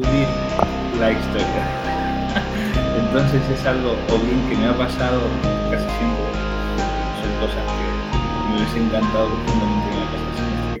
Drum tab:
CC |x-----|------|------|------|
RD |-xxxxx|xxxxxx|xxxxxx|xxxxxx|
SD |---o--|---o--|---o--|---o--|
BD |o-----|o-----|o-----|o--o--|